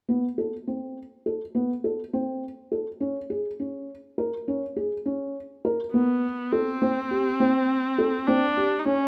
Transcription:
0.09 felt piano B3
0.38 felt piano A4
0.67 felt piano C4
1.26 felt piano A4
1.55 felt piano B3
1.84 felt piano A4
2.13 felt piano C4
2.72 felt piano A4
3.00 felt piano C#4
3.30 felt piano G#4
3.60 felt piano C#4
4.18 felt piano A#4
4.48 felt piano C#4
4.76 felt piano G#4
5.06 felt piano C#4
5.65 felt piano A#4
5.93 viola B3, felt piano B3
6.52 viola C4, felt piano A4
6.82 felt piano C4
7.11 felt piano G4
7.40 felt piano C4
7.98 felt piano A4
8.27 felt piano C4, viola D4
8.57 felt piano G4
8.79 viola D#4
8.85 viola C#4, felt piano C#4

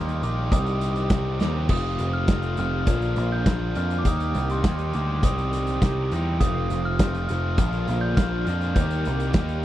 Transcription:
Already playing: picked electric bass D#2, overdriven electric guitar D#3 G3 A#3 D#4 G4, glockenspiel C6
0.09 closed hi-hat
0.22 picked electric bass A#1, overdriven electric guitar D#3 G3 A#3 D#4 G4, glockenspiel D6, closed hi-hat
0.51 picked electric bass C2, overdriven electric guitar C3 D#3 G3 C4 D#4 G4, glockenspiel D#6, kick, closed hi-hat
0.67 closed hi-hat
0.81 closed hi-hat
0.96 closed hi-hat
1.10 picked electric bass C2, overdriven electric guitar C3 D#3 G3 C4 D#4 G4, kick, snare, closed hi-hat
1.39 picked electric bass D#2, overdriven electric guitar C3 D#3 G3 C4 D#4 G4, snare, closed hi-hat
1.69 picked electric bass F1, overdriven electric guitar F2 C3 F3 A3 C4 F4, glockenspiel D#6, kick, crash
1.99 picked electric bass F1, closed hi-hat
2.13 glockenspiel F6
2.28 picked electric bass F1, overdriven electric guitar F2 C3 F3 A3 C4 F4, kick, snare, closed hi-hat
2.42 closed hi-hat
2.57 picked electric bass F1, overdriven electric guitar F2 C3 F3 A3 C4 F4, glockenspiel F6, closed hi-hat
2.87 picked electric bass A#1, overdriven electric guitar A#2 D3 F3 A#3 D4 F4, kick, closed hi-hat
3.02 closed hi-hat
3.16 picked electric bass A#1, closed hi-hat
3.32 glockenspiel G6
3.46 picked electric bass A#1, overdriven electric guitar A#2 D3 F3 A#3 D4 F4, kick, snare, closed hi-hat
3.75 picked electric bass F2, overdriven electric guitar A#2 D3 F3 A#3 D4 F4, glockenspiel F6, closed hi-hat
3.90 closed hi-hat
3.99 glockenspiel D6
4.05 picked electric bass D#2, overdriven electric guitar D#3 G3 A#3 D#4 G4, glockenspiel D#6, kick, closed hi-hat
4.20 closed hi-hat
4.35 picked electric bass C2, closed hi-hat
4.50 glockenspiel C6, closed hi-hat
4.64 picked electric bass D#2, overdriven electric guitar D#3 G3 A#3 D#4 G4, kick, snare, closed hi-hat
4.79 closed hi-hat
4.93 picked electric bass D2, overdriven electric guitar D#3 G3 A#3 D#4 G4, glockenspiel D6, closed hi-hat
5.23 picked electric bass C2, overdriven electric guitar C3 D#3 G3 C4 D#4 G4, glockenspiel D#6, kick, closed hi-hat
5.38 closed hi-hat
5.53 closed hi-hat
5.67 closed hi-hat
5.82 picked electric bass C2, overdriven electric guitar C3 D#3 G3 C4 D#4 G4, kick, snare, closed hi-hat
6.12 picked electric bass E2, overdriven electric guitar C3 D#3 G3 C4 D#4 G4, closed hi-hat
6.40 picked electric bass F1, overdriven electric guitar F2 C3 F3 A3 C4 F4, glockenspiel D#6, kick, closed hi-hat
6.70 picked electric bass F1, closed hi-hat
6.85 glockenspiel F6
6.99 picked electric bass F1, overdriven electric guitar F2 C3 F3 A3 C4 F4, kick, snare, closed hi-hat
7.15 closed hi-hat
7.28 picked electric bass F1, overdriven electric guitar F2 C3 F3 A3 C4 F4, glockenspiel F6, closed hi-hat
7.58 picked electric bass A#1, overdriven electric guitar A#2 D3 F3 A#3 D4 F4, kick, closed hi-hat
7.73 closed hi-hat
7.88 picked electric bass A#1, closed hi-hat
8.01 glockenspiel G6
8.16 picked electric bass A#1, overdriven electric guitar A#2 D3 F3 A#3 D4 F4, glockenspiel F6, kick, snare, closed hi-hat
8.45 picked electric bass F2, overdriven electric guitar A#2 D3 F3 A#3 D4 F4, glockenspiel F6, closed hi-hat
8.61 closed hi-hat
8.75 picked electric bass D#2, overdriven electric guitar D#3 G3 A#3 D#4 G4, glockenspiel G6, kick, closed hi-hat
8.91 closed hi-hat
9.05 picked electric bass C2, closed hi-hat
9.20 closed hi-hat
9.33 picked electric bass D#2, overdriven electric guitar D#3 G3 A#3 D#4 G4, kick, snare, closed hi-hat
9.49 closed hi-hat

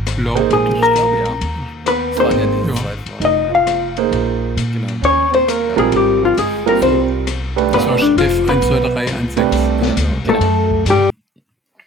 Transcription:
Already playing: upright bass G#1
0.07 cross-stick, hi-hat pedal, ride
0.35 upright piano A#3 D#4 G#4 C5, ride
0.50 upright bass A#1, trombone G#3, hollow-body jazz guitar G#4, ride
0.79 trombone A#3, hollow-body jazz guitar A#4
0.96 hi-hat pedal, ride
1.25 ride
1.41 upright bass D#2, ride
1.85 trombone B3, hollow-body jazz guitar B4, cross-stick, hi-hat pedal, ride
2.15 upright piano A#3 D#4 G#4 C5, trombone C4, ride
2.20 hollow-body jazz guitar C5
2.31 upright bass G#1, ride
2.76 hi-hat pedal, ride
3.06 muted upright bass stroke, ride
3.20 upright bass F1, trombone D#4, ride
3.25 hollow-body jazz guitar D#5
3.50 trombone F4
3.55 hollow-body jazz guitar F5
3.67 cross-stick, hi-hat pedal, ride
3.97 upright piano A#3 D#4 G#4 C5, ride
4.11 upright bass A#1, ride
4.56 upright bass A#2, hi-hat pedal, ride
4.88 ride
5.02 upright bass D#2, trombone C#4, hollow-body jazz guitar C#5, ride
5.30 trombone C4, ride
5.35 hollow-body jazz guitar C5
5.47 trombone A#3, hollow-body jazz guitar A#4, cross-stick, hi-hat pedal, ride
5.76 upright bass A#1, upright piano G3 C4 F4 A#4, trombone G#3, hollow-body jazz guitar G#4, ride
5.92 upright bass G#1, trombone G3, ride
5.97 hollow-body jazz guitar G4
6.21 trombone F3, hollow-body jazz guitar F4
6.36 upright bass G1, trombone G#3, hollow-body jazz guitar G#4, hi-hat pedal, ride
6.66 upright piano G3 C4 F4 A#4, trombone A#3, hollow-body jazz guitar A#4, ride
6.81 upright bass C2, trombone C4, hollow-body jazz guitar C5, ride
7.27 cross-stick, hi-hat pedal, ride
7.56 upright piano A3 D4 G4 B4, ride
7.71 upright bass G1, trombone B3, hollow-body jazz guitar B4, ride
8.02 trombone D3, hollow-body jazz guitar D4
8.17 upright bass F1, trombone F3, hollow-body jazz guitar F4, hi-hat pedal, ride
8.46 trombone B3, hollow-body jazz guitar B4, ride
8.62 upright bass B1, ride
9.07 upright bass C#2, cross-stick, hi-hat pedal, ride
9.37 upright piano C3 A3 D4 G4 B4, ride
9.51 upright bass C2, ride
9.82 snare
9.97 upright bass D2, hi-hat pedal, ride
10.11 upright bass C2
10.25 upright bass A1, trombone A3
10.29 hollow-body jazz guitar A3 A4
10.40 upright bass F#2, ride
10.71 kick
10.85 upright bass G2, trombone G3, hi-hat pedal, ride
10.90 hollow-body jazz guitar G3 G4

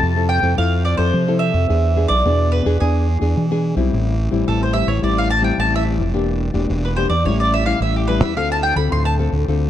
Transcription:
Already playing: nylon-string guitar C4 E4 A4, mandolin A5
0.03 fingered electric bass F2, nylon-string guitar C3
0.16 nylon-string guitar C4 E4 A4
0.29 mandolin G5
0.42 fingered electric bass F2, nylon-string guitar C4 E4 A4
0.56 fingered electric bass F2, nylon-string guitar F3 C4 E4 A4, mandolin F5
0.85 mandolin D5
0.97 fingered electric bass F2, nylon-string guitar C4 E4 A4, mandolin C5
1.14 nylon-string guitar C3, fingered electric bass F3
1.28 nylon-string guitar C4 E4 A4
1.39 mandolin E5
1.54 fingered electric bass F2
1.69 fingered electric bass E2, nylon-string guitar E3 B3 D4 G#4
1.96 nylon-string guitar B3 D4 G#4
2.08 fingered electric bass B1, mandolin D5
2.25 fingered electric bass E2, nylon-string guitar B2 B3 D4 G#4
2.52 mandolin B4
2.65 fingered electric bass E2, nylon-string guitar B3 D4 G#4
2.80 fingered electric bass E2, nylon-string guitar E3 B3 D4 G#4, mandolin G#4
3.21 fingered electric bass E2, nylon-string guitar B3 D4 G#4
3.36 nylon-string guitar B2, fingered electric bass E3
3.51 nylon-string guitar B3 D4 G#4
3.76 fingered electric bass B1, nylon-string guitar G3 C4 E4
3.92 fingered electric bass A1, nylon-string guitar A2
4.31 fingered electric bass A1, nylon-string guitar G3 C4 E4
4.47 fingered electric bass A1, nylon-string guitar E3, mandolin A4
4.63 mandolin C5
4.73 nylon-string guitar G3 C4 E4, mandolin E5
4.87 fingered electric bass A1, mandolin C#5
5.02 fingered electric bass A1, nylon-string guitar A2 G3 C4 E4, mandolin D5
5.18 mandolin F5
5.31 mandolin A5
5.42 nylon-string guitar G3 C4 E4, mandolin G5
5.57 fingered electric bass A1, nylon-string guitar E3, mandolin A5
5.76 mandolin E5
5.84 nylon-string guitar G3 C4 E4
5.98 fingered electric bass F1
6.14 fingered electric bass E1, nylon-string guitar E3 A#3 D4 G4
6.53 fingered electric bass E1, nylon-string guitar A#3 D4 G4
6.69 fingered electric bass E1, nylon-string guitar E3
6.85 mandolin B4
6.96 nylon-string guitar A#3 D4 G4, mandolin C5
7.10 fingered electric bass E2, mandolin D5
7.25 fingered electric bass A1, nylon-string guitar A2 G3 C#4 E4, mandolin C#5
7.40 mandolin D5
7.54 mandolin E5
7.66 nylon-string guitar G3 C#4 E4, mandolin F5
7.80 fingered electric bass A1, nylon-string guitar E3, mandolin E5
7.96 mandolin G4
8.08 nylon-string guitar G3 C#4 E4, mandolin B4
8.21 fingered electric bass E2, mandolin E5
8.36 fingered electric bass D2, nylon-string guitar D3 C4 F4 A4, mandolin F5
8.52 mandolin A5
8.63 mandolin G5
8.76 fingered electric bass D2, nylon-string guitar C4 F4 A4, mandolin B5
8.92 fingered electric bass D2, nylon-string guitar A2, mandolin C6
9.05 mandolin A5
9.19 nylon-string guitar C4 F4 A4
9.32 fingered electric bass D2
9.48 fingered electric bass D2, nylon-string guitar D3 C4 F4 A4

